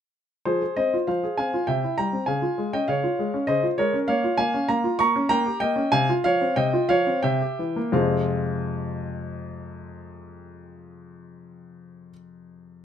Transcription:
0.45 0.61 F3 soft
0.45 0.61 G#4 medium
0.45 0.76 C5 medium
0.62 0.79 G#4 soft
0.76 0.94 C4 soft
0.76 1.06 C5 medium
0.76 0.95 D#5 medium
0.94 1.10 F4 soft
1.07 1.23 F3 soft
1.07 1.37 C5 soft
1.07 1.37 F5 medium
1.24 1.40 G#4 soft
1.37 1.54 C4 soft
1.37 1.67 F5 medium
1.37 1.68 G#5 medium
1.54 1.69 F4 soft
1.67 1.83 C3 medium
1.67 1.96 E5 medium
1.67 1.95 G5 medium
1.84 2.00 E4 soft
1.98 2.14 G3 soft
1.98 2.27 G5 medium
1.98 2.25 A#5 medium
2.13 2.28 C4 soft
2.26 2.43 C#3 soft
2.26 2.70 F5 medium
2.26 2.72 G#5 medium
2.42 2.59 F4 soft
2.58 2.74 G#3 soft
2.73 2.89 C#4 soft
2.73 2.88 D#5 medium
2.73 2.88 G5 medium
2.88 3.03 C#3 soft
2.88 3.44 C#5 medium
2.88 3.43 F5 medium
3.04 3.19 F4 soft
3.19 3.34 G#3 soft
3.34 3.49 C#4 soft
3.47 3.62 C#3 soft
3.47 3.76 C5 medium
3.47 3.65 D#5 medium
3.63 3.79 F4 soft
3.78 3.94 G#3 soft
3.78 4.06 A#4 medium
3.78 3.96 C#5 medium
3.94 4.08 C#4 soft
4.08 4.23 A#3 medium
4.08 4.37 C#5 medium
4.08 4.37 F5 medium
4.24 4.39 F4 soft
4.38 4.54 A#3 soft
4.38 4.67 F5 medium
4.38 4.68 G#5 medium
4.54 4.70 C#4 soft
4.68 4.84 A#3 medium
4.68 4.98 F5 medium
4.68 4.96 A#5 medium
4.84 5.00 F4 soft
4.99 5.16 A#3 soft
4.99 5.28 A#5 medium
4.99 5.30 C#6 loud
5.16 5.31 C#4 soft
5.29 5.45 A#3 medium
5.29 5.59 G5 medium
5.29 5.58 A#5 loud
5.46 5.62 G4 soft
5.60 5.78 A#3 soft
5.60 5.91 D#5 medium
5.60 5.92 G5 medium
5.76 5.92 C#4 soft
5.92 6.08 C3 medium
5.92 6.23 F5 medium
5.92 6.11 G#5 loud
6.09 6.26 F4 medium
6.24 6.42 F3 soft
6.24 6.56 C#5 medium
6.24 6.57 F5 loud
6.41 6.58 C4 medium
6.56 6.73 C3 medium
6.56 6.88 D#5 medium
6.56 6.90 G5 medium
6.73 6.91 F4 medium
6.89 7.08 F3 soft
6.89 7.21 C#5 medium
6.89 7.20 F5 loud
7.07 7.24 C4 medium
7.23 7.40 C3 medium
7.23 7.89 E5 medium
7.23 7.93 G5 medium
7.42 7.60 G4 soft
7.59 7.77 E3 soft
7.76 7.93 A#3 soft
7.92 12.09 F2 medium
7.92 12.10 C3 soft
7.92 12.10 G#3 soft
7.92 12.10 C4 soft
7.92 12.10 F4 soft
7.92 12.11 G#4 soft
7.92 12.10 F5 medium

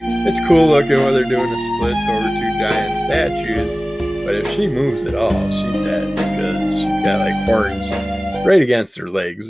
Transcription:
0.00 0.48 A#1 medium
0.00 0.07 A#3 medium
0.00 0.51 F4 medium
0.00 0.73 G5 loud
0.07 0.92 A#3 medium
0.07 ride medium
0.51 1.35 F1 medium
0.51 1.36 F4 medium
0.51 kick medium
0.51 ride medium
0.74 1.39 F5 loud
0.93 1.78 A#3 medium
0.93 ride medium
0.97 snare loud
1.37 1.80 D#1 medium
1.37 1.80 F4 medium
1.37 1.83 A#5 loud
1.37 ride medium
1.81 2.44 G#1 loud
1.81 5.25 G#3 medium
1.81 2.25 G#5 loud
1.81 kick loud
1.81 ride medium
2.24 3.12 F4 medium
2.24 3.13 G5 loud
2.24 ride soft
2.47 3.96 G#1 medium
2.69 3.56 G#4 medium
2.69 snare loud
2.69 ride medium
3.12 3.99 F4 medium
3.12 3.56 F5 medium
3.12 kick medium
3.12 ride medium
3.56 4.41 G#4 medium
3.56 4.87 D5 medium
3.56 kick loud
3.56 ride medium
4.00 4.83 G#1 medium
4.00 4.86 F4 medium
4.00 kick medium
4.00 ride medium
4.43 5.27 G#4 medium
4.43 snare loud
4.43 ride medium
4.86 5.27 D1 medium
4.86 5.29 F4 medium
4.86 ride medium
5.08 kick medium
5.08 ride soft
5.30 5.91 G1 loud
5.30 7.03 G2 medium
5.30 6.17 G3 medium
5.30 6.14 D#5 medium
5.30 kick loud
5.30 ride medium
5.74 7.13 C4 medium
5.74 6.61 D#4 medium
5.74 ride soft
5.95 7.00 G1 loud
5.95 ride soft
6.16 7.02 G3 medium
6.16 7.13 D#4 medium
6.16 6.79 F5 medium
6.16 snare loud
6.16 ride medium
6.60 7.03 D#4 medium
6.60 ride medium
6.84 7.70 G5 loud
7.04 7.44 G1 loud
7.04 8.50 G2 medium
7.04 8.50 G3 medium
7.04 ride medium
7.46 8.30 D2 medium
7.46 8.33 B4 medium
7.46 kick medium
7.46 ride medium
7.70 8.35 F5 medium
7.89 8.50 D5 medium
7.89 snare loud
7.89 ride medium
8.33 8.50 G1 medium
8.33 8.50 B4 medium
8.33 8.50 G5 medium
8.33 ride medium

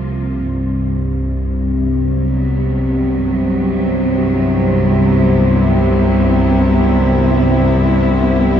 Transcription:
0.00 8.60 C2 medium
0.00 0.44 C3 medium
0.00 8.60 C3 medium
0.00 0.42 F3 medium
0.00 0.42 A#3 medium
0.00 0.44 F4 medium
0.43 8.60 G2 medium
2.05 8.60 F#3 medium
2.23 8.60 B3 medium
4.75 8.60 E4 medium

